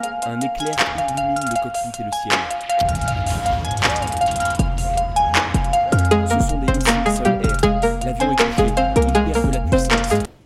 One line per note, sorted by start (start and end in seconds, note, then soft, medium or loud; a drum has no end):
0.00 0.04 F5 medium
0.00 0.22 F5 medium
0.00 0.60 G#5 loud
0.00 0.80 F6 medium
0.00 closed hi-hat medium
0.22 0.40 F5 medium
0.22 closed hi-hat medium
0.42 0.79 F5 medium
0.42 closed hi-hat medium
0.60 1.55 G#5 loud
0.60 closed hi-hat medium
0.67 closed hi-hat medium
0.73 closed hi-hat medium
0.80 0.97 F5 medium
0.80 clap loud
0.80 closed hi-hat medium
0.99 1.17 F5 medium
0.99 closed hi-hat soft
1.09 closed hi-hat medium
1.18 1.54 F5 medium
1.18 closed hi-hat medium
1.36 1.55 F6 medium
1.36 closed hi-hat medium
1.42 closed hi-hat medium
1.47 closed hi-hat medium
1.51 closed hi-hat medium
1.56 1.73 F5 medium
1.56 closed hi-hat medium
1.74 1.92 F5 medium
1.74 open hi-hat medium
1.94 2.30 F5 medium
1.94 closed hi-hat medium
2.12 3.07 G#5 medium
2.12 closed hi-hat medium
2.31 2.49 F5 medium
2.31 clap loud
2.31 closed hi-hat medium
2.50 2.68 F5 medium
2.50 closed hi-hat medium
2.61 closed hi-hat soft
2.69 3.06 F5 loud
2.69 closed hi-hat medium
2.88 3.83 F6 medium
2.88 closed hi-hat medium
2.95 closed hi-hat medium
3.01 closed hi-hat soft
3.07 3.25 F5 medium
3.07 closed hi-hat medium
3.26 3.44 F5 medium
3.26 open hi-hat medium
3.45 3.82 F5 medium
3.45 closed hi-hat medium
3.64 4.59 G#5 medium
3.64 closed hi-hat soft
3.71 closed hi-hat medium
3.77 closed hi-hat medium
3.83 4.01 F5 medium
3.83 clap loud
3.83 closed hi-hat medium
3.90 closed hi-hat medium
3.96 closed hi-hat medium
4.02 4.20 F5 medium
4.02 closed hi-hat soft
4.08 closed hi-hat medium
4.12 closed hi-hat medium
4.17 closed hi-hat medium
4.21 4.58 F5 loud
4.21 closed hi-hat soft
4.26 closed hi-hat medium
4.31 closed hi-hat medium
4.36 closed hi-hat medium
4.40 4.59 F6 medium
4.40 closed hi-hat medium
4.45 closed hi-hat medium
4.51 closed hi-hat medium
4.55 closed hi-hat soft
4.59 5.28 F1 loud
4.59 4.77 F5 medium
4.59 closed hi-hat medium
4.78 4.96 F5 medium
4.78 open hi-hat medium
4.97 5.34 F5 medium
4.97 closed hi-hat medium
5.16 6.11 G#5 loud
5.16 closed hi-hat medium
5.26 5.53 F2 loud
5.35 5.53 F5 medium
5.35 clap loud
5.35 closed hi-hat medium
5.54 5.73 F1 loud
5.54 5.72 F5 medium
5.54 closed hi-hat medium
5.64 closed hi-hat soft
5.73 6.10 F5 medium
5.73 closed hi-hat medium
5.92 6.38 F2 loud
5.92 6.87 F6 medium
5.92 closed hi-hat medium
5.99 closed hi-hat medium
6.05 closed hi-hat soft
6.11 6.26 G#3 medium
6.11 6.26 G#4 loud
6.11 6.29 F5 medium
6.11 closed hi-hat medium
6.30 6.67 A#3 medium
6.30 6.66 A#4 medium
6.30 6.48 F5 medium
6.30 closed hi-hat medium
6.40 6.67 F1 loud
6.49 6.86 F5 medium
6.49 closed hi-hat medium
6.68 7.27 F1 loud
6.68 6.83 C4 medium
6.68 6.83 C5 medium
6.68 closed hi-hat medium
6.75 closed hi-hat medium
6.81 closed hi-hat medium
6.87 7.02 A#3 medium
6.87 7.02 A#4 medium
6.87 7.05 F5 medium
6.87 clap loud
6.87 closed hi-hat medium
7.06 7.21 G#3 medium
7.06 7.21 G#4 medium
7.06 7.24 F5 medium
7.06 closed hi-hat soft
7.16 closed hi-hat medium
7.25 7.37 C3 loud
7.25 7.61 G3 medium
7.25 7.61 G4 medium
7.25 7.62 F5 medium
7.25 closed hi-hat medium
7.35 7.44 F1 loud
7.44 7.62 F1 loud
7.44 7.63 F6 medium
7.44 closed hi-hat medium
7.49 closed hi-hat medium
7.54 closed hi-hat medium
7.59 closed hi-hat medium
7.63 8.54 F1 loud
7.63 7.78 G#3 loud
7.63 7.78 G#4 loud
7.63 7.81 F5 medium
7.63 closed hi-hat medium
7.82 8.19 A#3 medium
7.82 8.18 A#4 medium
7.82 8.00 F5 medium
7.82 open hi-hat medium
8.01 8.37 F5 medium
8.01 closed hi-hat medium
8.20 8.36 C4 medium
8.20 8.35 C5 medium
8.20 9.15 G#5 medium
8.20 closed hi-hat medium
8.39 8.54 A#3 medium
8.39 8.54 A#4 medium
8.39 8.57 F5 medium
8.39 clap loud
8.39 closed hi-hat medium
8.58 8.89 F1 loud
8.58 8.73 G#3 medium
8.58 8.73 G#4 medium
8.58 8.76 F5 medium
8.58 closed hi-hat medium
8.68 closed hi-hat soft
8.77 8.92 C4 medium
8.77 8.92 C5 medium
8.77 9.14 F5 loud
8.77 closed hi-hat medium
8.87 8.95 G#1 loud
8.96 9.42 C2 loud
8.96 9.11 A#3 medium
8.96 9.11 A#4 medium
8.96 9.91 F6 medium
8.96 closed hi-hat medium
9.02 closed hi-hat medium
9.09 closed hi-hat soft
9.15 9.30 G#3 medium
9.15 9.30 G#4 loud
9.15 9.33 F5 medium
9.15 closed hi-hat medium
9.34 9.71 A#3 medium
9.34 9.70 A#4 medium
9.34 9.52 F5 medium
9.34 open hi-hat medium
9.44 9.65 F1 loud
9.53 9.90 F5 medium
9.53 closed hi-hat medium
9.63 9.71 F2 loud
9.72 10.11 F1 loud
9.72 9.87 C4 medium
9.72 9.87 C5 medium
9.72 closed hi-hat soft
9.78 closed hi-hat medium
9.85 closed hi-hat medium
9.91 10.06 A#3 medium
9.91 10.05 A#4 medium
9.91 10.09 F5 medium
9.91 clap loud
9.91 closed hi-hat medium
9.97 closed hi-hat medium
10.04 closed hi-hat medium
10.10 10.22 G#2 loud
10.10 10.26 G#3 medium
10.10 10.25 G#4 medium
10.10 10.26 F5 medium
10.10 closed hi-hat soft
10.15 closed hi-hat medium
10.20 10.26 F1 loud
10.20 closed hi-hat medium